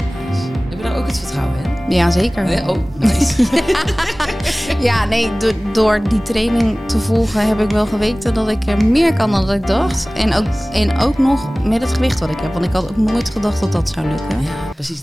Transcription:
0.00 3.54 C3 medium
0.00 3.54 F3 medium
0.00 1.63 G3 medium
0.00 3.54 F4 medium
0.00 1.63 G4 medium
0.00 finger snap loud
0.00 kick loud
0.00 downlifter medium
0.14 0.58 C4 medium
0.14 0.58 F4 medium
0.14 0.58 G4 medium
0.27 0.37 G2 loud
0.42 0.70 C3 medium
0.55 kick loud
0.82 1.20 C2 medium
0.82 1.09 C4 medium
0.82 1.09 F4 medium
0.82 1.09 G4 medium
1.10 finger snap loud
1.10 kick loud
1.24 1.51 C4 medium
1.24 1.51 F4 medium
1.24 1.51 G4 medium
1.37 1.56 C2 medium
1.65 3.56 A3 medium
1.65 1.91 C4 medium
1.65 1.91 D4 medium
1.65 8.22 D4 medium
1.65 1.92 F4 medium
1.65 kick loud
1.92 2.30 D2 loud
2.07 2.24 C4 medium
2.07 2.24 D4 medium
2.07 2.24 F4 loud
2.20 finger snap loud
2.20 kick loud
2.34 2.78 C4 medium
2.34 2.78 D4 medium
2.34 2.78 F4 medium
2.48 2.57 A1 loud
2.62 2.90 D3 medium
2.75 kick loud
3.02 3.40 D2 medium
3.02 3.29 C4 medium
3.02 3.29 D4 medium
3.02 3.29 F4 medium
3.30 finger snap loud
3.30 kick loud
3.44 3.58 C4 medium
3.44 3.56 D4 medium
3.44 3.58 E4 medium
3.57 3.76 G1 medium
3.57 8.22 A#2 medium
3.57 8.22 D3 medium
3.57 10.42 G3 medium
3.57 4.13 A#3 medium
3.57 4.13 D4 medium
3.57 10.42 G4 medium
3.57 4.13 G4 medium
3.85 kick loud
4.13 4.50 G1 loud
4.27 4.44 A#3 medium
4.27 4.44 D4 medium
4.27 4.44 G4 medium
4.40 finger snap loud
4.40 kick loud
4.54 4.98 A#3 medium
4.54 4.98 D4 medium
4.54 4.98 G4 medium
4.68 4.78 D2 loud
4.82 5.10 G2 medium
4.95 kick loud
5.22 5.60 G1 medium
5.22 5.49 A#3 medium
5.22 5.49 D4 medium
5.22 5.49 G4 medium
5.50 finger snap loud
5.50 kick loud
5.65 5.91 A#3 medium
5.65 5.91 D4 medium
5.65 5.91 G4 medium
5.78 5.97 G1 medium
6.05 6.32 A#3 medium
6.05 6.32 D4 medium
6.05 6.32 G4 medium
6.05 kick loud
6.33 6.70 G1 loud
6.47 6.64 A#3 medium
6.47 6.65 D4 medium
6.47 6.65 G4 loud
6.60 finger snap loud
6.60 kick loud
6.75 7.18 A#3 medium
6.75 7.18 D4 medium
6.75 7.19 G4 medium
6.88 6.98 D2 loud
7.03 7.30 G2 medium
7.15 kick loud
7.43 7.81 G1 medium
7.43 7.69 A#3 medium
7.43 7.70 D4 medium
7.43 7.70 G4 medium
7.70 finger snap loud
7.70 kick loud
7.85 8.11 A#3 medium
7.85 8.11 D4 medium
7.85 8.12 G4 medium
7.98 8.17 G1 medium
8.25 12.34 C3 medium
8.25 12.34 F3 medium
8.25 8.52 C4 medium
8.25 12.34 C4 medium
8.25 8.52 F4 medium
8.25 8.52 G4 medium
8.25 kick loud
8.53 8.91 C2 medium
8.67 8.85 C4 medium
8.67 8.85 F4 medium
8.67 8.85 G4 loud
8.81 finger snap loud
8.81 kick loud
8.95 9.39 C4 medium
8.95 9.39 F4 medium
8.95 9.39 A#4 medium
9.08 9.18 G2 loud
9.23 9.50 C3 medium
9.36 kick loud
9.63 10.01 C2 medium
9.63 9.90 C4 medium
9.63 9.90 F4 medium
9.63 9.90 G4 medium
9.91 finger snap loud
9.91 kick loud
10.05 10.32 C4 medium
10.05 10.32 F4 medium
10.05 10.32 G4 medium
10.18 10.37 C2 medium
10.45 12.37 A3 medium
10.45 10.72 C4 medium
10.45 10.72 D4 medium
10.45 14.73 D4 medium
10.45 10.72 F4 medium
10.45 kick loud
10.73 11.11 D2 loud
10.88 11.05 C4 medium
10.88 11.05 D4 medium
10.88 11.05 F4 medium
11.01 finger snap loud
11.01 kick loud
11.15 11.59 C4 medium
11.15 11.59 D4 medium
11.15 11.59 E4 medium
11.28 11.38 A1 loud
11.28 11.54 A5 medium
11.43 11.70 D3 medium
11.56 11.69 G5 medium
11.56 kick loud
11.70 12.08 F5 medium
11.83 12.21 D2 medium
11.83 12.10 C4 medium
11.83 12.10 D4 medium
11.83 12.10 G4 medium
12.11 12.37 A5 medium
12.11 finger snap loud
12.11 kick loud
12.25 12.38 C4 medium
12.25 12.37 D4 medium
12.25 12.39 E4 medium
12.38 12.57 G1 medium
12.38 14.73 A#2 medium
12.38 14.73 D3 medium
12.38 14.73 G3 medium
12.38 12.93 A#3 medium
12.38 12.93 D4 medium
12.38 12.94 G4 medium
12.38 14.56 G4 medium
12.38 12.64 F5 medium
12.66 kick loud
12.81 closed hi-hat medium
12.93 13.31 G1 loud
13.08 13.25 A#3 medium
13.08 13.25 D4 medium
13.08 13.25 G4 loud
13.08 closed hi-hat medium
13.21 finger snap loud
13.21 kick loud
13.35 13.79 A#3 medium
13.35 13.79 D4 medium
13.35 13.79 G4 medium
13.35 closed hi-hat medium
13.48 13.58 D2 loud
13.63 13.91 G2 medium
13.63 closed hi-hat medium
13.76 kick loud
13.91 closed hi-hat medium
14.03 14.41 G1 medium
14.03 14.30 A#3 medium
14.03 14.30 D4 medium
14.03 14.30 A4 medium
14.18 closed hi-hat medium
14.31 finger snap loud
14.31 kick loud
14.45 14.72 A#3 medium
14.45 14.72 D4 medium
14.45 14.72 A4 medium
14.45 closed hi-hat medium
14.59 14.73 G1 medium
14.59 14.73 F4 medium

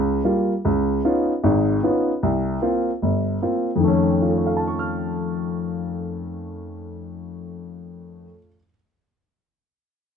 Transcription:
0.00 0.19 C#2 medium
0.24 0.52 G3 soft
0.24 0.52 A#3 soft
0.24 0.52 F4 medium
0.65 0.99 C#2 medium
1.04 1.31 B3 soft
1.04 1.31 C#4 soft
1.04 1.31 D#4 soft
1.04 1.32 F4 medium
1.44 1.78 G#1 medium
1.44 1.78 G#2 medium
1.83 2.10 B3 medium
1.83 2.11 C#4 soft
1.83 2.11 D#4 soft
1.83 2.11 F4 medium
2.23 2.57 C2 medium
2.62 2.89 A#3 soft
2.62 2.90 C4 soft
2.62 2.90 F4 medium
3.02 3.37 G1 medium
3.42 3.69 A#3 soft
3.42 3.70 C4 soft
3.42 3.70 F4 soft
3.76 8.24 F2 medium
3.80 8.29 D#3 medium
3.80 8.33 A3 medium
3.88 8.36 C#4 medium
4.22 8.46 F4 soft
4.30 8.50 A4 soft
4.38 8.54 C#5 soft
4.46 8.58 F5 soft
4.57 8.63 A5 soft
4.67 8.69 C#6 soft
4.79 8.74 F6 soft

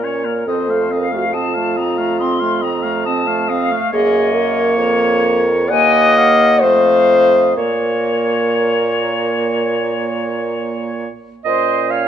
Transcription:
0.00 0.42 A#2 medium
0.00 0.27 C#4 medium
0.00 0.49 A#4 medium
0.00 0.46 C#5 medium
0.04 0.26 C#5 medium
0.25 0.46 A#3 soft
0.25 0.47 A#4 soft
0.47 3.76 F2 medium
0.47 0.70 C4 medium
0.47 1.00 A4 medium
0.47 0.92 C5 medium
0.47 0.72 D#5 medium
0.69 0.93 A3 medium
0.69 0.93 F5 medium
0.91 1.14 C4 medium
0.91 1.13 D#5 medium
0.91 1.35 F5 medium
0.99 1.09 A#4 medium
1.08 1.18 A4 medium
1.08 1.33 F5 soft
1.13 1.34 A3 medium
1.13 1.27 F#4 medium
1.26 1.33 A4 medium
1.33 1.58 C4 medium
1.33 3.46 F4 loud
1.33 1.55 D#5 medium
1.33 1.78 A5 medium
1.54 1.80 A3 medium
1.54 1.78 F5 medium
1.76 2.01 C4 medium
1.76 1.99 D#5 medium
1.76 2.22 A#5 medium
1.97 2.20 A3 medium
1.97 2.18 F5 medium
2.19 2.44 C4 medium
2.19 2.41 D#5 medium
2.19 2.64 C6 medium
2.40 2.65 A3 medium
2.40 2.63 F5 medium
2.61 2.86 C4 medium
2.61 2.84 D#5 medium
2.61 3.07 A#5 medium
2.82 3.07 A3 medium
2.82 3.04 F5 medium
3.05 3.30 C4 medium
3.05 3.29 D#5 medium
3.05 3.51 A5 medium
3.27 3.52 A3 medium
3.27 3.49 F5 medium
3.48 3.73 C4 medium
3.48 3.73 D#5 medium
3.48 3.92 F5 medium
3.71 3.93 A3 medium
3.71 3.92 F5 medium
3.92 4.79 F#2 medium
3.92 5.54 A#3 medium
3.92 4.36 G#4 loud
3.92 5.70 C#5 medium
3.92 4.75 D#5 medium
4.35 5.72 A#4 loud
4.76 5.72 F2 medium
4.76 5.39 C#5 medium
5.69 6.64 D#2 medium
5.69 6.64 A#3 medium
5.69 6.63 D#5 loud
5.69 6.19 F#5 medium
5.69 6.18 G#5 medium
6.16 6.50 F5 medium
6.16 6.65 F#5 medium
6.61 7.57 F2 medium
6.61 7.57 A3 medium
6.61 7.56 C5 loud
6.61 7.56 D#5 medium
6.61 7.56 F5 medium
7.57 11.08 A#2 medium
7.57 11.08 A#3 medium
7.57 10.95 A#4 loud
7.57 10.95 C#5 medium
7.57 11.08 C#5 medium
11.45 12.07 A#2 medium
11.45 12.07 C#4 medium
11.45 11.94 C5 medium
11.45 11.92 D#5 loud
11.91 12.07 C#5 medium
11.91 12.07 F5 medium

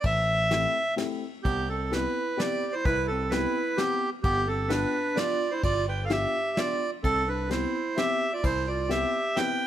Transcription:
0.03 0.65 A1 medium
0.03 0.94 E5 loud
0.03 kick medium
0.03 ride soft
0.51 0.75 A3 medium
0.51 0.75 C4 soft
0.51 0.75 E4 medium
0.51 0.75 G4 medium
0.51 snare medium
0.51 ride soft
0.96 1.21 A3 medium
0.96 1.21 C4 medium
0.96 1.22 E4 medium
0.96 1.21 G4 medium
0.96 snare medium
0.96 ride medium
1.43 2.06 C2 medium
1.43 1.66 B3 medium
1.43 1.69 G4 loud
1.43 kick medium
1.43 ride soft
1.69 1.91 C4 medium
1.69 1.93 A4 medium
1.91 2.15 B3 medium
1.91 2.16 C4 soft
1.91 2.16 E4 soft
1.91 2.36 E4 medium
1.91 2.16 G4 medium
1.91 2.40 B4 medium
1.91 snare medium
1.91 ride soft
2.37 2.62 B3 medium
2.37 2.61 C4 soft
2.37 2.62 E4 medium
2.37 2.62 G4 medium
2.37 2.72 G4 medium
2.37 2.75 D5 loud
2.37 snare medium
2.37 ride soft
2.73 2.85 E4 medium
2.73 2.85 C5 medium
2.85 3.45 C2 medium
2.85 3.08 E4 medium
2.85 3.07 B4 loud
2.85 kick medium
2.85 ride soft
3.08 3.31 C4 medium
3.08 3.32 A4 medium
3.30 3.55 B3 medium
3.30 3.55 C4 medium
3.30 3.55 E4 medium
3.30 3.76 E4 medium
3.30 3.55 G4 medium
3.30 3.79 B4 medium
3.30 snare medium
3.30 ride soft
3.77 4.01 B3 medium
3.77 4.11 B3 medium
3.77 4.01 C4 soft
3.77 4.01 E4 medium
3.77 4.10 G4 loud
3.77 4.01 G4 medium
3.77 snare medium
3.77 ride soft
4.23 4.84 G1 medium
4.23 4.46 B3 medium
4.23 4.48 G4 loud
4.23 kick loud
4.23 ride medium
4.47 4.69 C4 medium
4.47 4.71 A4 medium
4.69 4.93 B3 medium
4.69 4.94 D4 medium
4.69 5.14 D4 medium
4.69 4.93 F4 soft
4.69 4.94 G4 medium
4.69 5.18 B4 medium
4.69 snare medium
4.69 ride soft
5.15 5.40 B3 soft
5.15 5.40 D4 medium
5.15 5.40 F4 medium
5.15 5.51 F4 medium
5.15 5.40 G4 medium
5.15 5.53 D5 loud
5.15 snare medium
5.15 ride soft
5.51 5.63 E4 medium
5.51 5.62 C5 medium
5.63 6.25 G1 medium
5.63 5.86 F4 medium
5.63 5.86 D5 loud
5.63 kick medium
5.63 ride medium
5.89 6.03 B4 medium
5.89 6.05 G5 medium
6.05 6.11 A4 medium
6.05 6.12 F5 medium
6.10 6.34 B3 soft
6.10 6.34 D4 soft
6.10 6.34 F4 medium
6.10 6.34 G4 medium
6.10 6.55 G4 medium
6.10 6.59 E5 loud
6.10 snare medium
6.10 ride soft
6.57 6.81 B3 medium
6.57 6.81 D4 soft
6.57 6.82 F4 soft
6.57 6.91 F4 medium
6.57 6.81 G4 medium
6.57 6.91 D5 loud
6.57 snare medium
6.57 ride soft
7.04 7.65 C2 medium
7.04 7.26 C4 medium
7.04 7.29 A4 loud
7.04 kick medium
7.04 ride soft
7.27 7.49 D4 medium
7.27 7.50 B4 medium
7.50 7.74 B3 medium
7.50 7.74 C4 medium
7.50 7.74 E4 soft
7.50 7.95 E4 medium
7.50 7.74 G4 medium
7.50 7.99 C5 medium
7.50 snare medium
7.50 ride soft
7.96 8.21 B3 soft
7.96 8.21 C4 medium
7.96 8.21 E4 soft
7.96 8.21 G4 medium
7.96 8.30 G4 medium
7.96 8.33 E5 loud
7.96 snare medium
7.96 ride soft
8.33 8.42 F4 medium
8.33 8.45 D5 medium
8.42 9.04 C2 medium
8.42 8.65 E4 medium
8.42 8.69 C5 loud
8.42 kick medium
8.42 ride medium
8.68 8.89 F4 medium
8.68 8.91 D5 medium
8.88 9.13 B3 medium
8.88 9.13 C4 medium
8.88 9.13 E4 soft
8.88 9.13 G4 medium
8.88 9.34 G4 medium
8.88 9.38 E5 medium
8.88 snare medium
8.88 ride soft
9.36 9.60 B3 medium
9.36 9.60 C4 medium
9.36 9.60 E4 medium
9.36 9.60 G4 medium
9.36 9.66 B4 medium
9.36 9.66 G5 loud
9.36 snare medium
9.36 ride soft

